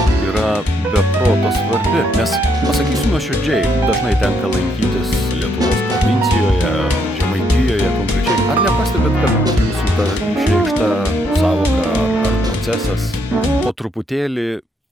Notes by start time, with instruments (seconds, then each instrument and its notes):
0.06 upright bass D2, steel-string acoustic guitar D3 A3 C#4 F#4, grand piano F#3 C#4 E4, kick, crash
0.24 muted upright bass stroke
0.35 upright bass D#2, steel-string acoustic guitar D3 A3 C#4 F#4, kick, hi-hat pedal, ride
0.55 ride
0.65 upright bass E2, steel-string acoustic guitar D3 A3 C#4 F#4, kick, ride
0.85 grand piano B4
0.96 upright bass F#2, steel-string acoustic guitar D3 A3 C#4 F#4, grand piano C#5, kick, hi-hat pedal, ride
1.14 grand piano D#5, ride
1.25 upright bass G2, steel-string acoustic guitar C#3 B3 E4, grand piano G3 B3 E4 E5, kick, ride
1.29 steel-string acoustic guitar G4
1.43 grand piano F#5
1.55 upright bass G2, steel-string acoustic guitar C#3 B3 E4 G4, grand piano G5, kick, hi-hat pedal, ride
1.73 grand piano A5, ride
1.83 upright bass F#2, steel-string acoustic guitar F#3 A#3 E4 G4, grand piano G3 A#3 E4 A#5, kick, ride
2.04 grand piano C#5
2.13 upright bass E2, steel-string acoustic guitar F#3 A#3 E4 G4, grand piano E5, kick, hi-hat pedal, ride
2.32 grand piano G5, ride
2.43 upright bass D2, steel-string acoustic guitar B3 D4, grand piano F#5, kick, ride
2.48 steel-string acoustic guitar A4 C#5
2.53 snare
2.62 grand piano D3 A3 C#4, snare
2.73 upright bass C#2, steel-string acoustic guitar B3 D4 A4 C#5, kick, hi-hat pedal, ride
2.84 snare
2.92 snare, ride
3.03 upright bass B1, steel-string acoustic guitar B3 D4 A4 C#5, kick, ride
3.21 muted upright bass stroke
3.33 upright bass G1, steel-string acoustic guitar B3 D4 A4 C#5, kick, hi-hat pedal, ride
3.53 grand piano E5, muted upright bass stroke
3.62 upright bass A1, grand piano G3 B3 C4, steel-string acoustic guitar A3 C4 G4 B4, kick, ride
3.82 grand piano G5
3.93 upright bass B1, steel-string acoustic guitar A3 C4 G4 B4, grand piano F#5, kick, hi-hat pedal, ride
4.12 kick, ride
4.22 upright bass G#1, grand piano F#3 A#3 C4, steel-string acoustic guitar G#3 C4 F#4 A#4, kick, ride
4.52 upright bass A#1, steel-string acoustic guitar G#3 C4 F#4 A#4, kick, hi-hat pedal, ride
4.81 upright bass G1, grand piano F#3 A3 B3, steel-string acoustic guitar G3 B3 F#4 A4, kick, ride
5.12 upright bass B1, steel-string acoustic guitar G3 B3 F#4 A4, kick, hi-hat pedal, ride
5.30 ride
5.41 upright bass D2, steel-string acoustic guitar G3 B3 F#4 A4, kick, ride
5.60 grand piano F#3 A3 B3, trombone section B3 F#4 A4, snare
5.71 upright bass A2, steel-string acoustic guitar G3 B3 F#4 A4, kick, hi-hat pedal, ride
5.90 grand piano F#5, snare, ride
6.01 upright bass G#2, grand piano F#3 A#3 B3, steel-string acoustic guitar G#3 B3 F#4 A#4, kick, ride
6.21 grand piano A#5
6.31 upright bass F#2, steel-string acoustic guitar G#3 B3 F#4 A#4, grand piano G#5, kick, hi-hat pedal, ride
6.50 kick
6.60 upright bass C#2, steel-string acoustic guitar C#3 F3 B3 D#4, grand piano F3 B3 D#4, kick, ride
6.78 trombone section F3 C#4 D#4 B4
6.90 upright bass D#2, steel-string acoustic guitar C#3 F3 B3 D#4, kick, hi-hat pedal, ride
7.18 upright bass F#2, trombone section F#3 A#3 F4 G#4, steel-string acoustic guitar F#3, kick, ride
7.22 steel-string acoustic guitar A#3 F4 G#4
7.39 grand piano G#3 A#3 F4
7.50 upright bass C#2, steel-string acoustic guitar F#3 A#3 F4 G#4, kick, hi-hat pedal, ride
7.60 upright bass A#1
7.68 upright bass F#1, ride
7.79 upright bass A#1, steel-string acoustic guitar F#3 A#3 F4 G#4, grand piano G#3 A#3 F4, kick, ride
8.08 upright bass F1, steel-string acoustic guitar F#3 A#3 F4 G#4, kick, hi-hat pedal, ride
8.25 trombone section F3 A#3 D4 A#4, grand piano A#5, muted upright bass stroke, snare, ride
8.37 upright bass G1, steel-string acoustic guitar G2 F3 A#3 D4, grand piano A3 A#3 F4, kick, ride
8.57 grand piano D6
8.67 upright bass A#1, steel-string acoustic guitar G2 F3 A#3 D4, grand piano A#5, kick, hi-hat pedal, ride
8.86 ride
8.97 upright bass C#2, steel-string acoustic guitar C#3 B3 D#4 F4, grand piano F3 B3 D#4, mid tom
9.15 trombone section D#3 B3 C#4 F4
9.27 upright bass G#1, steel-string acoustic guitar C#3 B3 D#4 F4, hi-hat pedal, mid tom
9.45 snare
9.57 upright bass A#1, steel-string acoustic guitar F#3 A#3 D#4 G#4, kick, crash
9.73 trombone section D#3 G#3 A#3 F#4
9.87 upright bass F2, steel-string acoustic guitar F#3 A#3 D#4 G#4, kick, hi-hat pedal, ride
9.97 snare
10.05 snare, ride
10.16 upright bass D#2, steel-string acoustic guitar F#3 A#3 D#4 G#4, trombone G#3, kick, ride
10.34 grand piano A#3 C#4 D#4 F#4 G#4, trombone C#4, muted upright bass stroke
10.46 upright bass F#2, steel-string acoustic guitar F#3 A#3 D#4 G#4, trombone F4, kick, hi-hat pedal, ride
10.65 trombone D4, muted upright bass stroke, ride
10.76 upright bass G2, steel-string acoustic guitar C3 G3 A#3 D#4, grand piano A#3 C4 D4 D#4 G4, trombone D#4, kick, ride
10.96 trombone G3
11.05 upright bass D#2, steel-string acoustic guitar C3 G3 A#3 D#4, trombone A#3, kick, hi-hat pedal, ride
11.24 trombone section F3 C4 D#4 A4, trombone D4, muted upright bass stroke
11.35 upright bass F2, steel-string acoustic guitar F2 D#3 A3 C4, trombone D#4, kick, ride
11.55 trombone D4
11.65 upright bass C2, steel-string acoustic guitar F2 D#3 A3 C4, trombone C4, kick, hi-hat pedal, ride
11.83 trombone A3, grand piano A#3 C4 D4 F4 A4, muted upright bass stroke, ride
11.93 upright bass A#1, steel-string acoustic guitar A#2 F3 A3 D4, kick, ride
12.14 trombone section A#2 F3 D4 A4, muted upright bass stroke
12.23 upright bass G#1, steel-string acoustic guitar A#2 F3 A3 D4, kick, hi-hat pedal, ride
12.43 snare
12.54 upright bass G1, steel-string acoustic guitar A#2 F3 A3 D4, kick, ride
12.72 grand piano A#3 C4 D4 F4 A4, muted upright bass stroke, ride
12.83 upright bass A1, steel-string acoustic guitar A#2 F3 A3 D4, kick, hi-hat pedal
13.13 upright bass B1, steel-string acoustic guitar B2 F#3 A3 D4, kick, ride
13.31 grand piano A3 B3 C#4 D4 F#4, trombone A3
13.42 upright bass D2, steel-string acoustic guitar B2 F#3 A3 D4, kick, hi-hat pedal, ride
13.46 trombone C#4
13.52 upright bass B1
13.61 upright bass A1, trombone F#4, ride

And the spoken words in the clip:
yra beproto svarbi, nes Pasakysiu nuoširdžiai, dažnai tenka lankytis Lietuvos provincijoje, Žemaitijoje konkrečiai. Ar nepastebėt, kad jūsų ta išreikšta savoka ar, ar procesas po truputėlį